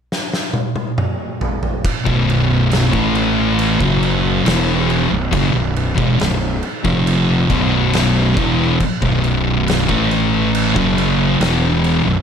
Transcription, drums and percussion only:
0.12 snare medium
0.33 snare medium
0.53 high tom medium
0.76 high tom medium
0.98 mid tom loud
1.41 floor tom loud
1.63 floor tom medium
1.85 kick loud
1.85 crash medium
2.07 kick loud
2.29 crash medium
2.71 snare loud
2.71 crash medium
2.93 kick loud
3.15 crash medium
3.59 crash medium
3.81 kick loud
4.03 crash medium
4.46 snare loud
4.46 crash medium
4.90 crash medium
5.33 kick loud
5.33 crash medium
5.76 crash medium
5.98 kick loud
6.20 snare loud
6.20 crash medium
6.63 crash medium
6.85 kick loud
7.07 crash medium
7.50 kick loud
7.50 crash medium
7.93 snare loud
7.93 crash medium
8.37 kick loud
8.37 crash medium
8.80 kick loud
8.80 crash medium
9.02 kick loud
9.24 crash medium
9.68 snare loud
9.68 crash medium
9.89 kick loud
10.11 crash medium
10.55 crash medium
10.76 kick loud
10.98 crash medium
11.41 snare loud
11.41 crash medium
11.84 crash medium

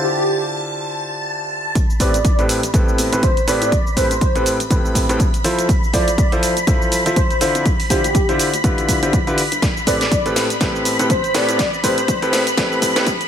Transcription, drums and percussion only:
1.75 kick loud
1.75 closed hi-hat medium
1.75 cabasa soft
1.90 cabasa soft
2.00 kick medium
2.00 open hi-hat loud
2.00 cabasa medium
2.14 closed hi-hat soft
2.14 cabasa soft
2.25 kick loud
2.25 closed hi-hat medium
2.25 cabasa soft
2.39 closed hi-hat soft
2.39 cabasa soft
2.49 open hi-hat loud
2.49 cabasa medium
2.63 closed hi-hat soft
2.63 cabasa soft
2.74 kick loud
2.74 closed hi-hat medium
2.74 cabasa soft
2.89 cabasa soft
2.98 open hi-hat medium
2.98 cabasa medium
3.13 closed hi-hat soft
3.13 cabasa soft
3.23 kick loud
3.23 closed hi-hat medium
3.23 cabasa soft
3.37 closed hi-hat soft
3.37 cabasa soft
3.48 open hi-hat medium
3.48 cabasa medium
3.62 closed hi-hat medium
3.62 cabasa soft
3.72 kick loud
3.72 closed hi-hat medium
3.72 cabasa soft
3.87 cabasa soft
3.97 kick medium
3.97 open hi-hat loud
3.97 cabasa medium
4.11 closed hi-hat soft
4.11 cabasa soft
4.21 kick loud
4.21 closed hi-hat medium
4.21 cabasa soft
4.35 closed hi-hat soft
4.35 cabasa soft
4.46 open hi-hat medium
4.46 cabasa medium
4.60 closed hi-hat medium
4.60 cabasa soft
4.71 kick loud
4.71 closed hi-hat medium
4.71 cabasa soft
4.85 cabasa soft
4.95 kick medium
4.95 open hi-hat loud
4.95 cabasa medium
5.09 closed hi-hat soft
5.09 cabasa soft
5.20 kick loud
5.20 closed hi-hat medium
5.20 cabasa soft
5.34 closed hi-hat soft
5.34 cabasa soft
5.44 open hi-hat loud
5.44 cabasa medium
5.59 closed hi-hat medium
5.59 cabasa soft
5.69 kick loud
5.69 closed hi-hat medium
5.69 cabasa soft
5.84 cabasa soft
5.93 kick medium
5.93 open hi-hat loud
5.93 cabasa medium
6.08 closed hi-hat soft
6.08 cabasa soft
6.18 kick loud
6.18 closed hi-hat medium
6.18 cabasa soft
6.32 closed hi-hat soft
6.32 cabasa soft
6.43 open hi-hat loud
6.43 cabasa medium
6.57 closed hi-hat soft
6.57 cabasa soft
6.67 kick loud
6.67 closed hi-hat medium
6.67 cabasa soft
6.82 cabasa soft
6.92 open hi-hat loud
6.92 cabasa medium
7.06 closed hi-hat soft
7.06 cabasa soft
7.16 kick loud
7.16 closed hi-hat medium
7.16 cabasa soft
7.30 closed hi-hat soft
7.30 cabasa soft
7.41 open hi-hat loud
7.41 cabasa medium
7.55 closed hi-hat medium
7.55 cabasa soft
7.66 kick loud
7.66 closed hi-hat medium
7.66 cabasa soft
7.80 open hi-hat medium
7.80 cabasa soft
7.90 kick medium
7.90 open hi-hat loud
7.90 cabasa medium
8.04 closed hi-hat soft
8.04 cabasa soft
8.15 kick loud
8.15 closed hi-hat medium
8.15 cabasa soft
8.29 closed hi-hat soft
8.29 cabasa soft
8.39 open hi-hat loud
8.39 cabasa medium
8.54 closed hi-hat soft
8.54 cabasa soft
8.64 kick loud
8.64 closed hi-hat medium
8.64 cabasa soft
8.78 closed hi-hat soft
8.78 cabasa soft
8.89 kick medium
8.89 open hi-hat loud
8.89 cabasa medium
9.03 closed hi-hat soft
9.03 cabasa soft
9.13 kick loud
9.13 closed hi-hat medium
9.13 cabasa soft
9.27 closed hi-hat soft
9.27 cabasa soft
9.38 open hi-hat loud
9.38 cabasa medium
9.52 closed hi-hat soft
9.52 cabasa soft
9.62 kick loud
9.62 snare soft
9.62 closed hi-hat medium
9.62 cabasa soft
9.77 cabasa soft
9.87 kick medium
9.87 open hi-hat loud
9.87 cabasa medium
10.01 snare soft
10.01 closed hi-hat soft
10.01 cabasa soft
10.12 kick loud
10.12 closed hi-hat medium
10.12 cabasa soft
10.26 closed hi-hat soft
10.26 cabasa soft
10.36 snare soft
10.36 open hi-hat loud
10.36 cabasa medium
10.50 closed hi-hat soft
10.50 cabasa soft
10.61 kick loud
10.61 snare medium
10.61 closed hi-hat medium
10.61 cabasa soft
10.75 cabasa soft
10.85 open hi-hat loud
10.85 cabasa medium
10.99 closed hi-hat soft
10.99 cabasa soft
11.10 kick loud
11.10 closed hi-hat medium
11.10 cabasa soft
11.24 closed hi-hat soft
11.24 cabasa soft
11.34 snare medium
11.34 open hi-hat loud
11.34 cabasa medium
11.49 closed hi-hat soft
11.49 cabasa soft
11.59 kick loud
11.59 snare medium
11.59 closed hi-hat medium
11.59 cabasa soft
11.74 cabasa soft
11.84 kick medium
11.84 open hi-hat loud
11.84 cabasa medium
11.98 closed hi-hat medium
11.98 cabasa soft
12.08 kick loud
12.08 closed hi-hat medium
12.08 cabasa soft
12.22 closed hi-hat soft
12.22 cabasa soft
12.33 snare medium
12.33 open hi-hat medium
12.33 cabasa medium
12.47 closed hi-hat medium
12.47 cabasa soft
12.57 kick loud
12.57 snare medium
12.57 closed hi-hat medium
12.57 cabasa soft
12.72 cabasa soft
12.82 kick medium
12.82 open hi-hat loud
12.82 cabasa medium
12.96 snare medium
12.96 closed hi-hat medium
12.96 cabasa soft
13.07 kick loud
13.07 closed hi-hat medium
13.07 cabasa soft
13.21 closed hi-hat soft
13.21 cabasa soft

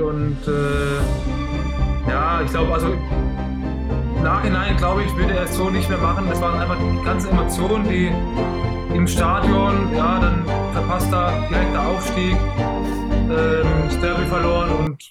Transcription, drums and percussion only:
0.21 taiko mid medium
0.47 taiko high medium
0.73 taiko low medium
1.00 taiko medium
1.79 taiko medium
2.05 taiko mid medium
2.58 taiko medium
3.11 taiko medium
3.90 taiko medium
4.16 taiko mid medium
4.69 taiko medium
5.21 taiko medium
6.00 taiko medium
6.26 taiko mid medium
6.79 taiko medium
7.31 taiko medium
8.10 taiko medium
8.37 taiko mid medium
8.63 taiko mid medium
8.89 taiko low-mid loud
9.16 taiko low medium
9.42 taiko loud
10.21 taiko medium
10.47 taiko mid medium
11.00 taiko medium
11.53 taiko medium
12.32 taiko medium
12.58 taiko mid medium
13.11 taiko medium
13.63 taiko loud
14.42 taiko medium
14.69 taiko mid medium

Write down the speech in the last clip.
und äh, ja, ich glaube, also im Nachhinein, glaube ich, würde er es so nicht mehr machen. Das waren einfach die ganzen Emotionen, die im Stadion, ja, dann verpasst er direkt der Aufstieg, ähm, Derby verloren und